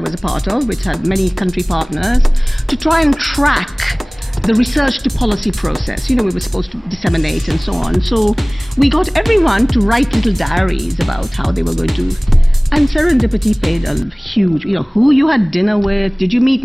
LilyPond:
<<
  \new Staff \with { instrumentName = "Sub bass" } { \clef bass \time 4/4 \key c \lydian \tempo 4 = 137 r16 e,,16 e,,16 e,,16 r16 e,,16 e,,16 e,,16 r16 e,,16 e,,16 e,,16 r16 e,,16 e,,16 e,,16 | r16 e,,16 e,,16 e,,16 r16 e,,16 e,,16 e,,16 r16 e,,16 e,,16 e,,16 r16 e,,16 e,,16 e,,16 | r16 e,,16 e,,16 e,,16 r16 e,,16 e,,16 e,,16 r16 e,,16 e,,16 e,,16 r16 e,,16 e,,16 e,,16 | r16 e,,16 e,,16 e,,16 r16 e,,16 e,,16 e,,16 r16 e,,16 e,,16 e,,16 r4 |
r16 e,,16 e,,16 e,,16 r16 e,,16 e,,16 e,,16 r16 e,,16 e,,16 e,,16 r16 e,,16 e,,16 e,,16 | r16 e,,16 e,,16 e,,16 r16 e,,16 e,,16 e,,16 r16 e,,16 e,,16 e,,16 r16 e,,16 e,,16 e,,16 | r16 e,,16 e,,16 e,,16 r16 e,,16 e,,16 e,,16 r16 e,,16 e,,16 e,,16 r16 e,,16 e,,16 e,,16 | r16 e,,16 e,,16 e,,16 r16 e,,16 e,,16 e,,16 r16 e,,16 e,,16 e,,16 r16 e,,16 e,,16 e,,16 | }
  \new DrumStaff \with { instrumentName = "Drums" } \drummode { \time 4/4 <hh bd>16 hh16 hho16 hh16 <hh bd>16 hh16 hho16 hh16 <hh bd>16 hh16 hho16 hh16 <hh bd>16 hh16 hho16 hh16 | <hh bd>16 hh16 hho16 hh16 <hh bd>16 hh16 hho16 hh16 <hh bd>16 hh16 hho16 hh16 <hh bd>16 hh16 hho16 hh16 | <hh bd>16 hh16 hho16 hh16 <hh bd>16 hh16 hho16 hh16 <hh bd>16 hh16 hho16 hh16 <hh bd>16 hh16 hho16 hh16 | <hh bd>16 hh16 hho16 hh16 <hh bd>16 hh16 hho16 hh16 <hh bd>16 hh16 hho16 hh16 r4 |
<cymc hh bd>16 hh16 hho16 hh16 <hh bd sn>16 hh16 hho16 hh16 <hh bd>16 hh16 hho32 hh32 hh16 <hh bd sn>16 hh16 hho16 hh16 | <hh bd>16 hh16 hho16 hh16 <hh bd sn>16 hh16 hho16 hh16 <hh bd>16 hh16 hho32 hh32 hh16 <hh bd sn>16 hh16 hho16 hh16 | <hh bd>16 hh16 hho16 hh16 <hh bd sn>16 hh16 hho16 hh16 <hh bd>16 hh16 hho32 hh32 hh16 <hh bd sn>16 hh16 hho16 hh16 | <hh bd>16 hh16 hho16 hh16 <hh bd sn>16 hh16 hho16 hh16 <hh bd>16 hh16 hho32 hh32 hh16 <hh bd sn>16 hh16 hho16 hh16 | }
>>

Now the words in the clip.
was a part of, which had many country partners, to try and track the research to policy process. You know, we were supposed to disseminate and so on. So we got everyone to write little diaries about how they were going to. And serendipity paid a huge, you know, who you had dinner with, did you meet